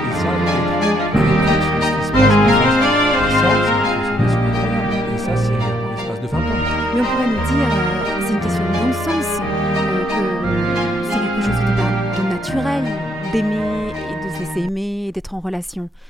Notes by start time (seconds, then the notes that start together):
Already playing: D#3 G3 D#4 G4 D#5 G5
0.00 D#4
0.06 G3
0.12 F2 F3 G#3 D4 F4 D5 F5
0.22 G#3
0.31 D4
0.39 G#4
0.45 G#3 D4 D5 G#5
0.57 D5
0.65 G#5
0.74 D5
0.81 G#3 D4 G#4 D5 G#5
0.92 D5
0.97 F3 F4 G#4 F5
1.08 D4
1.13 D#2 D#3 G3 A#3 C4 G4 D#5 G5
1.24 A#3
1.31 D#4
1.39 G4
1.46 A#3 D#4 A#4 D#5 G5 A#5
1.57 D#5
1.65 G5
1.73 A#5
1.82 A#3 D#4 D#5 G5 A#5
1.90 D#5
1.98 A#4
2.06 G4
2.13 G#1 G#2 G#3 C4 C5 F5 C6
2.22 G#3
2.30 G#3 C4 G#4 G#5
2.39 F4
2.47 G#3 A#3 F4 G#4 A#4 F5 G#5 A#5
2.56 C5
2.64 C4 C5 F5 C6
2.74 G#5
2.82 G#3 D4 F4 D5 F5 G#5 D6
2.91 C5
3.07 F4
3.14 G#1 G#2 G#3 C4 C5 C6
3.23 G#3
3.31 C4
3.40 F4
3.48 G#3 C4 F4 G#4 F5 G#5
3.58 C5
3.66 A#3 A#4 A#5
3.76 G#5
3.84 G#3 F4 G#4 F5 G#5
3.94 C5
4.03 G#4
4.11 F4
4.18 A#1 A#2 G3 A#3 G4 D#5 G5
4.28 G3
4.37 A#3
4.45 D#4
4.54 G3 A#3 D#4 G4 D#5 G5
4.64 A#4
4.73 D#5
4.82 G5
4.90 G3 D#4 D#5 G5
5.00 A#4
5.09 G4
5.18 D#4
5.25 A#1 A#2 C4 D5
5.35 F3
5.43 A#3
5.52 D4
5.60 F3 A#3 D4 F4 D5 F5 A#5
5.71 A#4
5.80 D5
5.89 F5
5.97 F3 D4 D5 F5 A#5
6.07 A#4
6.16 F4
6.24 D4
6.32 D#2 D#3 G3 A#3 A#4 D#5 A#5
6.41 A#3
6.49 D#4
6.59 G4
6.66 G3 D#4 D#5 G5 A#5
6.76 D#5
6.85 G5
6.94 A#5
7.02 G3 C4 D#4 C5 D#5 G5 A#5 C6
7.11 D#5
7.20 A#4
7.29 G4
7.36 D#2 D#3 A#3 A#4 A#5
7.45 A#3
7.53 D#4
7.62 G4
7.70 G3 D#4 A#4 D#5 G5 A#5
7.80 D#5
7.89 G5
7.98 A#5
8.05 G3 A#3 D#4 G4 D#5 G5 A#5
8.16 D#5
8.24 A#4
8.32 G4
8.39 F2 F3 G#3 F4 D5 F5
8.49 G#3
8.57 D4
8.65 G#4
8.73 G#3 D4 D5 G#5
8.83 D5
8.92 G#5
9.01 D5
9.08 G#3 D4 G#4 D5 G#5
9.26 G#4
9.34 D4
9.40 D#2 D#3 G3 A#3 G4 D#5 G5
9.50 A#3
9.58 D#4
9.66 G4
9.75 A#3 C4 D#4 A#4 D#5 G5 A#5
9.84 D#5
9.93 G5
10.01 A#5
10.09 A#3 D#4 D#5 G5 A#5
10.19 D#5
10.27 A#4
10.35 G4
10.42 G#1 G#2 F3 C4 F4 F5
10.51 G#3
10.59 C4
10.68 F4
10.75 C4 F4 C5 F5 G#5 C6
10.85 F4
10.94 F5
11.02 C6
11.10 G#3 C4 F4 G#4 F5 G#5 C6
11.20 C5
11.28 F4
11.42 A#1 A#2 G3 D4 G4 G5
11.52 F3
11.61 D4
11.69 F4
11.77 A#3 D4 F4 A#4 D5 F5 A#5
11.86 D5
11.96 F5
12.05 A#5
12.12 F3 G#3 D4 F4 D5 F5 A#5
12.22 D5
12.32 A#4
12.41 F4
12.48 D#2 D#3 G3 D#4 D#5 G5
12.58 A#3
12.67 D#4
12.76 G4
12.84 A#3 G4 D#5 G5 A#5
12.96 D#5
13.06 G5
13.15 A#5
13.24 A#3 G4 D#5 G5 A#5
13.34 D#5
13.43 A#4
13.52 G4
13.59 D#2 D#3 C6
13.69 A#3
13.78 D#4
13.87 G4
13.95 A#3 G4 A#4 D#5 G5 A#5
14.06 D#5
14.15 G5
14.25 A#5
14.34 A#3 G4 D#5 G5 A#5
14.43 D#5
14.52 A#4
14.61 G4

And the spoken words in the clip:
et savent être à l'écoute de ce qui se passe en face. Mais ça, c'est une transformation incroyable. Et ça, c'est en l'espace de 20 ans. Mais on pourrait nous dire, euh, c'est une question de bon sens, euh, que hum, c'est quelque chose au départ de naturel, d'aimer et de se laisser aimer, d'être en relation.